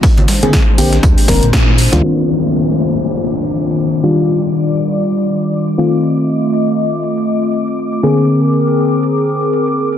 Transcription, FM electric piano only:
X:1
M:4/4
L:1/16
Q:"Swing 16ths" 1/4=120
K:Cm
V:1 name="FM electric piano"
z3 [D,B,CA] z2 [D,B,CG] z3 [D,B,CB] z4 [E,B,DF] | [E,B,CDF]16 | [E,G,DF]12- [E,G,DF]2 [E,=A,CF]2- | [E,=A,CF]16 |
[D,B,CA]16 |]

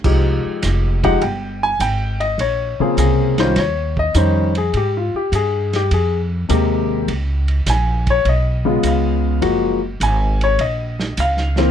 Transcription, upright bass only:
X:1
M:4/4
L:1/8
Q:"Swing" 1/4=102
K:Fm
V:1 name="Upright bass" clef=bass
C,, z F,,,2 G,,,2 A,,,2 | B,,, z C,,2 E,,2 F,,2 | A,, z G,,2 F,,2 E,,2 | D,,2 B,,,2 _C,,2 D,,2 |
_G,,,2 A,,,2 B,,,2 D,,2 |]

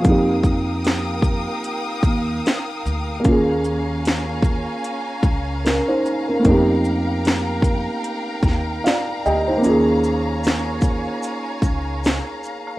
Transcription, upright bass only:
X:1
M:4/4
L:1/16
Q:"Swing 16ths" 1/4=75
K:Ebmix
V:1 name="Upright bass" clef=bass
F,,6- F,, z3 E,,2 z2 =D,,2 | E,,6- E,, z3 D,,3 z3 | F,,6- F,, z3 E,,2 z2 =D,,2 | E,,6- E,, z3 D,,3 z3 |]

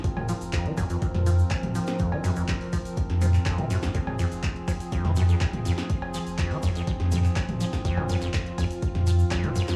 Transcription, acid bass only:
X:1
M:4/4
L:1/16
Q:1/4=123
K:Fm
V:1 name="Acid bass" clef=bass
z2 F, z F,, F, _G,, F,, F,, z F, z3 F, z | F,, F, _G,, F,, F,, z F, z3 F, z F,, F, G,, F,, | F,, z F,, z3 F, z F,, F, _G,, F,, F,, z F,, z | z2 F, z F,, F, _G,, F,, F,, z F,, z3 F, z |
F,, F, _G,, F,, F,, z F,, z3 F, z F,, F, G,, F,, |]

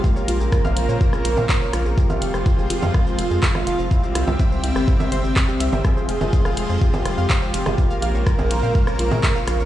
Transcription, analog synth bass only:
X:1
M:4/4
L:1/16
Q:1/4=124
K:Fm
V:1 name="Analog synth bass" clef=bass
z2 B,,, B,,, z B,,, B,,, B,, z2 B,,, B,, z2 B,,, B,,, | z2 F,,, F,,, z F,,, F,,, F,, z2 F,,, F,, z2 F,,, F,,, | z2 C,, C,, z C,, C,, G,,, z2 G,,, G,,, z2 C,, G,,, | z2 F,,, F,,, z F,,, F,,, F,, z2 F,,, F,, z2 F,,, F,,, |
z2 B,,, B,,, z B,,, B,,, B,, z2 B,,, B,, z2 B,,, B,,, |]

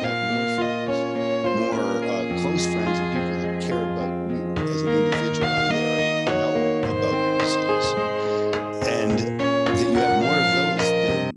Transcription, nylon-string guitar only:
X:1
M:4/4
L:1/8
Q:"Swing 16ths" 1/4=106
K:Bbm
V:1 name="Nylon-string guitar"
B,, B, F D B, F D B, | F,, A, F C A, F C A, | E, B, E G B, E G B, | A,, C E A A, E A C |
B,, D F B F, F B C, |]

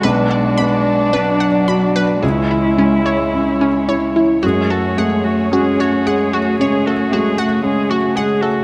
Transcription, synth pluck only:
X:1
M:4/4
L:1/16
Q:1/4=55
K:F#m
V:1 name="Synth pluck"
B d b z B f b B G E C c z C c E | F A f z F c f F c A F f z F f A |]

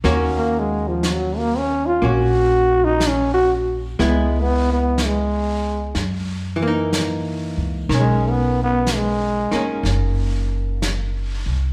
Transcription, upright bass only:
X:1
M:4/4
L:1/8
Q:"Swing" 1/4=61
K:Ebm
V:1 name="Upright bass" clef=bass
E,,4 B,,,4 | D,,4 G,,3 D,, | =B,,,3 z ^F,,,3 =C,, |]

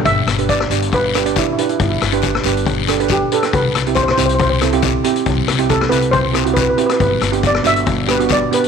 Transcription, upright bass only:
X:1
M:4/4
L:1/8
Q:1/4=138
K:G
V:1 name="Upright bass" clef=bass
G,,, G,,,2 G,,,4 z | G,,, G,,,2 G,,,4 z | C,, C,,2 C,,4 z | C,, C,,2 C,,4 z |
G,,, G,,,2 G,,,4 z |]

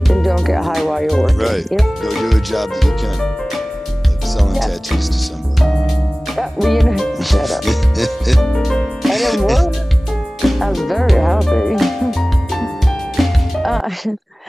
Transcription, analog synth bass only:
X:1
M:4/4
L:1/16
Q:"Swing 16ths" 1/4=87
K:Eblyd
V:1 name="Analog synth bass" clef=bass
E,,3 F,, z F,, F,,2 z8 | G,,,3 F,,, z F,,, F,,,4- F,,, z _D,, _C,, z D,, | C,,3 D,, z D,, D,,2 z4 D,,2 z _C,, | B,,,3 A,,, z A,,, A,,,4- A,,, z B,,, _A,,, z =E,, |
E,,3 F,, z F,, F,,2 z4 F,,2 z _A,,, |]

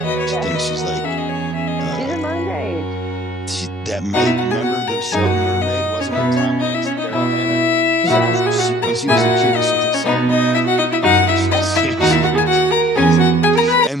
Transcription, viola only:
X:1
M:4/4
L:1/16
Q:1/4=122
K:B
V:1 name="Viola"
F4 F4 C4 C4 | C4 C8- C2 z2 | F E F G F2 A2 G F3 D3 C | B,2 C2 D E C D E8 |
F E F G F2 A2 G F3 D3 C | B,2 D2 E F D E F2 E2 D2 E2 | F E F G F2 A2 G2 F2 G A B A |]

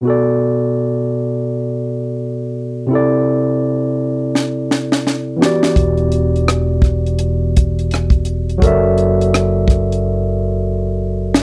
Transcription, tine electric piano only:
X:1
M:4/4
L:1/8
Q:"Swing 16ths" 1/4=84
K:Bphr
V:1 name="Tine electric piano"
[B,,B,FAd]8 | [C,CEAd]6- [C,CEAd] [E,B,FGd]- | [E,B,FGd]6- [E,B,FGd] z | [F,FA^Ade]8 |]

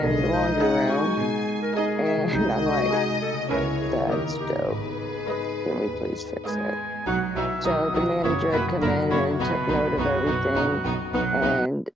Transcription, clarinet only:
X:1
M:4/4
L:1/16
Q:1/4=103
K:G#m
V:1 name="Clarinet"
G2 D4 F2 G3 A G4 | D2 F2 G2 =A2 ^A2 G2 =G2 G2 | G12 z4 | [K:B] z16 |
z16 |]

